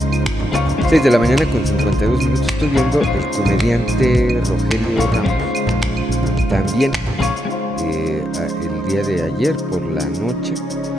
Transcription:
0.00 0.28 C#2 medium
0.00 7.45 C#3 medium
0.00 2.72 F3 medium
0.00 0.49 G#3 medium
0.00 0.50 C#4 medium
0.00 0.51 D#4 medium
0.00 2.72 D#4 medium
0.00 0.52 F4 medium
0.00 0.53 C5 medium
0.00 7.45 C5 medium
0.00 shaker medium
0.13 claves medium
0.13 shaker soft
0.26 0.44 G#1 medium
0.26 finger snap medium
0.26 kick loud
0.26 shaker soft
0.40 low conga medium
0.52 0.71 C#2 loud
0.52 0.64 G#3 medium
0.52 0.65 C#4 medium
0.52 0.65 D#4 medium
0.52 0.65 F4 medium
0.52 0.66 C#5 medium
0.52 high conga loud
0.52 claves medium
0.52 shaker medium
0.67 low conga medium
0.67 shaker soft
0.78 0.91 C#2 loud
0.78 2.71 G#3 medium
0.78 2.72 C#4 medium
0.78 2.73 D#4 medium
0.78 kick medium
0.83 2.74 F4 medium
0.83 2.75 C5 medium
0.83 shaker soft
0.95 high conga loud
0.95 claves medium
1.11 shaker medium
1.23 1.57 C#2 medium
1.23 low conga medium
1.23 shaker soft
1.36 finger snap medium
1.36 kick medium
1.36 high conga medium
1.36 claves medium
1.36 shaker soft
1.64 1.98 C#2 medium
1.64 shaker medium
1.79 high conga loud
1.79 claves medium
1.79 shaker soft
1.93 kick loud
1.93 shaker soft
2.06 2.49 C#2 medium
2.06 low conga medium
2.20 high conga medium
2.20 claves medium
2.20 shaker medium
2.36 shaker soft
2.48 2.66 G#1 medium
2.48 finger snap medium
2.48 kick loud
2.48 shaker soft
2.61 low conga medium
2.61 claves medium
2.74 2.94 A#1 loud
2.74 2.87 G#3 medium
2.74 7.45 G#3 medium
2.74 2.87 C#4 medium
2.74 4.96 D#4 medium
2.74 2.87 D#4 medium
2.74 2.88 F4 medium
2.74 high conga medium
2.74 shaker medium
2.78 2.88 C#5 medium
2.92 shaker soft
3.01 3.13 A#1 medium
3.01 4.94 G#3 medium
3.01 4.95 C#4 medium
3.01 4.96 D#4 medium
3.01 kick medium
3.01 claves medium
3.05 4.96 F4 medium
3.05 4.97 C5 medium
3.05 shaker soft
3.17 high conga medium
3.33 shaker medium
3.45 3.79 A#1 medium
3.45 low conga medium
3.45 claves medium
3.45 shaker soft
3.58 finger snap medium
3.58 kick medium
3.58 high conga medium
3.58 shaker soft
3.88 4.21 A#1 medium
3.88 claves medium
3.88 shaker medium
4.00 high conga medium
4.00 shaker soft
4.15 kick loud
4.15 shaker soft
4.29 4.72 A#1 medium
4.29 claves medium
4.42 high conga medium
4.42 shaker medium
4.59 shaker soft
4.71 4.88 A#2 medium
4.71 finger snap medium
4.71 kick medium
4.71 claves medium
4.71 shaker soft
4.84 low conga medium
4.97 5.16 A#1 loud
4.97 5.09 G#3 medium
4.97 5.09 C#4 medium
4.97 5.09 D#4 medium
4.97 7.46 F4 medium
4.97 5.10 F4 medium
4.97 5.10 C#5 medium
4.97 high conga medium
4.97 shaker medium
5.12 low conga medium
5.12 claves medium
5.12 shaker soft
5.23 5.35 A#1 loud
5.23 7.16 G#3 medium
5.23 7.17 C#4 medium
5.23 7.18 D#4 medium
5.23 kick medium
5.28 7.18 F4 medium
5.28 7.19 C5 medium
5.28 shaker soft
5.40 high conga loud
5.55 claves medium
5.55 shaker medium
5.67 6.01 A#1 medium
5.67 finger snap soft
5.67 low conga medium
5.67 shaker soft
5.81 finger snap medium
5.81 kick medium
5.81 high conga medium
5.81 shaker soft
5.97 claves medium
6.09 6.43 A#1 medium
6.09 shaker medium
6.23 high conga medium
6.23 shaker soft
6.37 kick medium
6.37 claves medium
6.37 shaker soft
6.50 6.59 A#1 medium
6.50 low conga medium
6.65 high conga medium
6.65 shaker medium
6.81 claves medium
6.81 shaker soft
6.93 7.11 A#1 loud
6.93 finger snap loud
6.93 kick medium
6.93 shaker soft
7.07 low conga medium
7.19 7.29 A#1 medium
7.19 7.31 G#3 medium
7.19 7.31 C#4 medium
7.19 7.32 D#4 medium
7.19 7.32 F4 medium
7.19 7.33 C#5 medium
7.19 high conga medium
7.19 claves medium
7.23 shaker medium
7.37 shaker soft
7.45 10.98 F3 medium
7.45 10.98 G#3 medium
7.45 10.98 C#4 medium
7.45 10.98 D#4 medium
7.49 10.98 C#3 medium
7.49 10.98 F4 medium
7.49 9.69 C5 medium
7.49 10.98 C5 medium
7.49 shaker soft
7.78 shaker medium
7.92 shaker soft
8.06 shaker soft
8.34 shaker medium
8.49 shaker soft
8.62 shaker soft
8.89 shaker medium
9.04 shaker soft
9.17 shaker soft
9.45 shaker medium
9.58 shaker soft
9.70 10.98 C#4 medium
9.70 shaker soft
10.00 shaker medium
10.14 shaker soft
10.29 shaker soft
10.56 shaker medium
10.70 shaker soft
10.84 shaker soft

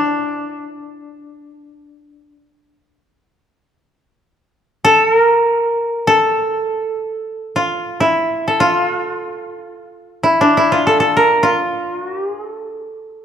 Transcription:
0.00 2.32 D4 soft
0.00 1.02 E4 medium
4.85 5.13 A4 medium
5.13 6.13 A#4 medium
6.07 7.98 A4 medium
7.56 8.06 F4 medium
8.00 8.66 E4 medium
8.48 10.38 A4 medium
8.60 10.29 F4 medium
10.23 10.57 E4 medium
10.41 12.83 D4 medium
10.57 10.78 E4 medium
10.72 11.43 F4 medium
10.87 11.00 A4 medium
11.00 11.23 A4 medium
11.17 11.49 A#4 medium
11.43 11.94 F4 medium
11.94 12.13 F#4 medium
12.13 12.33 G4 medium
12.33 12.52 G#4 medium
12.52 13.24 A4 medium

